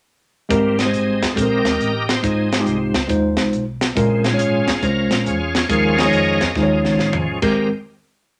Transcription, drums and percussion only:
0.51 kick loud
0.51 closed hi-hat medium
0.79 snare medium
0.79 closed hi-hat medium
0.94 closed hi-hat medium
1.22 kick medium
1.22 snare medium
1.22 closed hi-hat medium
1.37 kick loud
1.37 closed hi-hat medium
1.65 snare medium
1.65 closed hi-hat medium
1.81 closed hi-hat medium
2.09 snare loud
2.09 closed hi-hat medium
2.24 kick loud
2.24 closed hi-hat medium
2.52 snare loud
2.52 closed hi-hat medium
2.67 closed hi-hat medium
2.94 kick medium
2.94 snare loud
2.94 closed hi-hat medium
3.09 kick medium
3.09 closed hi-hat medium
3.37 snare loud
3.37 closed hi-hat medium
3.53 closed hi-hat medium
3.81 snare loud
3.81 closed hi-hat medium
3.97 kick loud
3.97 closed hi-hat medium
4.24 snare medium
4.24 closed hi-hat medium
4.39 closed hi-hat medium
4.68 kick medium
4.68 snare medium
4.68 closed hi-hat medium
4.83 kick medium
4.83 closed hi-hat medium
5.11 snare medium
5.11 closed hi-hat medium
5.26 closed hi-hat medium
5.55 snare loud
5.55 closed hi-hat medium
5.70 kick loud
5.70 closed hi-hat medium
5.98 snare loud
5.98 closed hi-hat medium
6.13 closed hi-hat medium
6.41 kick medium
6.41 snare medium
6.41 closed hi-hat medium
6.55 kick loud
6.55 snare soft
6.85 snare medium
6.99 snare medium
7.13 floor tom medium
7.42 kick loud
7.42 crash medium

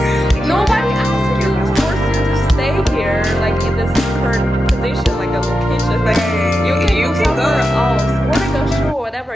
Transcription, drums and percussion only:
0.30 kick medium
0.30 closed hi-hat medium
0.67 kick loud
0.67 closed hi-hat loud
1.05 closed hi-hat medium
1.41 closed hi-hat medium
1.76 snare loud
1.76 clap medium
1.76 closed hi-hat medium
2.14 closed hi-hat soft
2.50 kick medium
2.50 closed hi-hat medium
2.87 kick loud
2.87 closed hi-hat loud
3.24 snare soft
3.24 closed hi-hat medium
3.60 closed hi-hat soft
3.96 snare loud
3.96 clap medium
3.96 closed hi-hat medium
4.33 closed hi-hat soft
4.69 kick medium
4.69 closed hi-hat soft
5.06 kick loud
5.06 closed hi-hat medium
5.43 closed hi-hat medium
5.79 closed hi-hat medium
6.14 snare loud
6.14 clap medium
6.14 closed hi-hat medium
6.52 closed hi-hat soft
6.88 kick medium
6.88 closed hi-hat medium
7.25 kick loud
7.25 closed hi-hat loud
7.62 snare soft
7.62 closed hi-hat medium
7.99 closed hi-hat soft
8.34 snare loud
8.34 clap medium
8.34 closed hi-hat medium
8.72 closed hi-hat soft

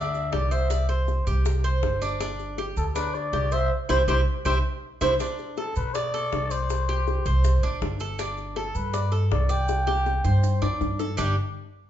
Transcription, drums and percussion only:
0.14 high bongo soft
0.14 maracas soft
0.33 high bongo medium
0.33 low bongo medium
0.33 maracas soft
0.51 high bongo soft
0.51 maracas medium
0.70 high bongo medium
0.70 maracas medium
0.89 high bongo soft
0.89 maracas soft
1.08 high bongo medium
1.08 maracas soft
1.27 high bongo soft
1.27 maracas medium
1.45 high bongo medium
1.45 maracas loud
1.64 maracas soft
1.83 high bongo medium
1.83 low bongo medium
1.83 maracas soft
2.02 high bongo soft
2.02 maracas medium
2.20 high bongo medium
2.20 maracas medium
2.39 high bongo soft
2.39 maracas soft
2.58 high bongo medium
2.58 maracas soft
2.77 maracas medium
2.96 high bongo medium
2.96 maracas medium
3.14 high bongo soft
3.14 maracas soft
3.33 high bongo medium
3.33 low bongo medium
3.33 maracas soft
3.52 high bongo soft
3.52 maracas medium
3.89 low bongo loud
3.89 maracas loud
4.08 low bongo loud
4.08 maracas medium
4.45 low bongo loud
4.45 maracas loud
5.01 low bongo loud
5.01 maracas loud
5.20 high bongo medium
5.20 maracas medium
5.38 high bongo soft
5.38 maracas soft
5.57 high bongo medium
5.57 maracas soft
5.76 maracas medium
5.95 high bongo medium
5.95 maracas loud
6.14 high bongo soft
6.14 maracas soft
6.32 high bongo medium
6.32 low bongo medium
6.32 maracas soft
6.51 high bongo soft
6.51 maracas medium
6.70 high bongo medium
6.70 maracas medium
6.88 high bongo soft
6.88 maracas soft
7.07 high bongo medium
7.07 maracas soft
7.26 high bongo soft
7.26 maracas medium
7.44 high bongo medium
7.44 maracas medium
7.63 maracas soft
7.82 high bongo medium
7.82 low bongo medium
7.82 maracas soft
8.00 high bongo soft
8.00 maracas medium
8.19 high bongo medium
8.19 maracas medium
8.37 high bongo soft
8.37 maracas soft
8.56 high bongo medium
8.56 maracas soft
8.75 maracas medium
8.94 high bongo medium
8.94 maracas medium
9.13 high bongo soft
9.13 maracas soft
9.31 high bongo medium
9.31 low bongo medium
9.31 maracas soft
9.50 high bongo soft
9.50 maracas medium
9.68 high bongo medium
9.68 maracas medium
9.87 high bongo loud
9.87 maracas soft
10.06 high bongo loud
10.06 maracas soft
10.25 low bongo medium
10.25 maracas medium
10.43 low bongo medium
10.43 maracas medium
10.62 low bongo loud
10.62 maracas soft
10.81 low bongo loud
10.81 maracas soft
11.00 low bongo loud
11.00 maracas medium
11.18 low bongo loud
11.18 maracas loud

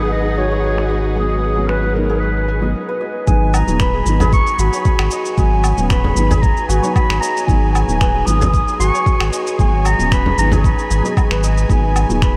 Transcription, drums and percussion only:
0.12 shaker soft
0.26 shaker soft
0.38 shaker medium
0.52 shaker soft
0.64 shaker soft
0.78 finger snap medium
0.91 shaker medium
1.05 shaker soft
1.17 shaker soft
1.43 shaker medium
1.57 shaker soft
1.69 finger snap medium
1.69 shaker soft
1.83 shaker soft
1.96 shaker medium
2.09 shaker soft
2.22 shaker soft
2.36 shaker soft
2.48 shaker medium
2.62 shaker soft
3.27 kick medium
3.27 shaker soft
3.54 low woodblock medium
3.54 shaker medium
3.68 shaker soft
3.80 finger snap medium
3.80 kick loud
3.80 shaker soft
4.06 shaker medium
4.20 frame drum loud
4.20 shaker soft
4.33 kick loud
4.33 shaker soft
4.47 shaker soft
4.59 shaker medium
4.73 shaker soft
4.85 kick loud
4.85 shaker soft
4.99 finger snap medium
4.99 low woodblock medium
4.99 shaker soft
5.11 shaker medium
5.25 shaker soft
5.38 kick loud
5.38 shaker soft
5.64 low woodblock medium
5.64 shaker medium
5.78 shaker soft
5.90 finger snap medium
5.90 kick loud
5.90 shaker soft
6.04 frame drum medium
6.17 shaker medium
6.31 frame drum loud
6.31 shaker soft
6.43 kick loud
6.43 shaker soft
6.57 shaker soft
6.70 shaker medium
6.83 shaker soft
6.96 kick loud
6.96 low woodblock medium
6.96 shaker soft
7.10 finger snap medium
7.10 shaker soft
7.23 shaker medium
7.37 shaker soft
7.48 kick loud
7.48 shaker soft
7.75 low woodblock medium
7.75 shaker medium
7.89 shaker soft
8.01 finger snap medium
8.01 kick loud
8.01 shaker soft
8.27 shaker medium
8.41 frame drum medium
8.41 shaker soft
8.54 kick loud
8.54 shaker soft
8.68 shaker soft
8.80 shaker medium
8.95 shaker soft
9.06 kick loud
9.06 shaker soft
9.20 finger snap medium
9.20 low woodblock medium
9.20 shaker soft
9.33 shaker medium
9.47 shaker soft
9.59 kick loud
9.59 shaker soft
9.85 low woodblock medium
9.85 shaker medium
10.00 shaker soft
10.12 finger snap medium
10.12 kick loud
10.12 shaker soft
10.26 frame drum medium
10.38 shaker medium
10.52 frame drum loud
10.52 shaker soft
10.64 kick loud
10.64 shaker soft
10.79 shaker soft
10.91 shaker medium
11.05 shaker soft
11.17 kick loud
11.17 low woodblock medium
11.17 shaker soft
11.31 finger snap medium
11.31 shaker soft
11.43 shaker medium
11.57 shaker soft
11.70 kick loud
11.70 shaker soft
11.96 low woodblock medium
11.96 shaker medium
12.10 shaker soft
12.22 finger snap medium
12.22 kick loud
12.22 shaker soft

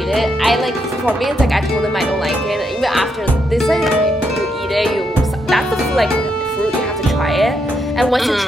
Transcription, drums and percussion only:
0.13 riq soft
0.13 darbuka tek medium
0.13 frame drum medium
0.44 riq soft
0.44 darbuka tek medium
0.44 frame drum medium
0.77 riq soft
0.77 darbuka tek medium
0.84 darbuka ka medium
0.92 riq soft
0.92 darbuka tek medium
1.00 darbuka ka medium
1.08 riq soft
1.08 darbuka tek medium
1.08 frame drum medium
1.15 darbuka ka medium
1.24 darbuka tek medium
1.31 darbuka ka medium
1.39 riq medium
1.39 darbuka dum medium
1.39 frame drum medium
1.71 riq soft
2.02 riq soft
2.02 darbuka tek medium
2.02 frame drum medium
2.34 riq soft
2.34 darbuka tek medium
2.34 frame drum medium
2.81 riq soft
2.81 darbuka ka soft
2.97 riq medium
2.97 darbuka tek medium
2.97 frame drum medium
3.27 riq medium
3.27 darbuka dum loud
3.27 frame drum medium
3.60 riq soft
3.91 riq soft
3.91 darbuka tek medium
3.91 frame drum medium
4.22 riq soft
4.22 darbuka tek medium
4.22 frame drum medium
4.70 riq soft
4.70 darbuka ka soft
4.85 riq soft
4.85 darbuka tek medium
4.85 frame drum medium
5.16 riq medium
5.16 frame drum medium
5.16 darbuka dum loud
5.48 riq soft
5.79 riq soft
5.79 darbuka tek medium
5.79 frame drum medium
6.11 riq soft
6.11 darbuka tek medium
6.11 frame drum medium
6.58 riq soft
6.58 darbuka ka soft
6.74 riq soft
6.74 darbuka tek medium
6.74 frame drum medium
7.06 riq medium
7.06 frame drum medium
7.06 darbuka dum medium
7.38 riq soft
7.38 darbuka ka soft
7.69 riq soft
7.69 darbuka tek medium
7.69 frame drum medium
8.00 riq soft
8.00 darbuka tek medium
8.00 frame drum medium

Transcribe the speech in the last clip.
eat it. I like for- me, it's like I told them I don't like it. And even after they said you, you eat it, you that's the food like fruit you have to try it. And once you Mhm.